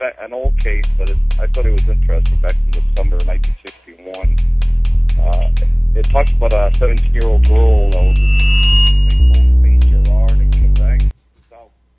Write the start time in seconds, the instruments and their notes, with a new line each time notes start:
0.44 sub bass D1
0.60 closed hi-hat
0.84 closed hi-hat
1.07 closed hi-hat
1.15 sub bass D1
1.31 closed hi-hat
1.54 closed hi-hat
1.63 sub bass F1
1.78 closed hi-hat
2.26 closed hi-hat
2.34 sub bass D1
2.49 closed hi-hat
2.73 closed hi-hat
2.97 closed hi-hat
3.04 sub bass D1
3.20 closed hi-hat
3.44 closed hi-hat
3.67 closed hi-hat
4.14 closed hi-hat
4.23 sub bass E1
4.38 closed hi-hat
4.62 closed hi-hat
4.85 closed hi-hat
4.93 sub bass E1
5.09 closed hi-hat
5.17 sub bass E1
5.33 closed hi-hat
5.57 closed hi-hat
6.04 closed hi-hat
6.12 sub bass E1
6.27 closed hi-hat
6.51 closed hi-hat
6.74 closed hi-hat
6.82 sub bass E1
6.97 closed hi-hat
7.21 closed hi-hat
7.30 sub bass B1
7.45 closed hi-hat
7.76 sub bass E1
7.92 closed hi-hat
8.00 sub bass G1
8.16 closed hi-hat
8.39 closed hi-hat
8.63 closed hi-hat
8.71 sub bass G1
8.87 closed hi-hat
9.10 closed hi-hat
9.19 sub bass B1
9.34 closed hi-hat
9.82 closed hi-hat
9.90 sub bass G1
10.05 closed hi-hat
10.29 closed hi-hat
10.53 closed hi-hat
10.61 sub bass G1
10.76 closed hi-hat
11.00 closed hi-hat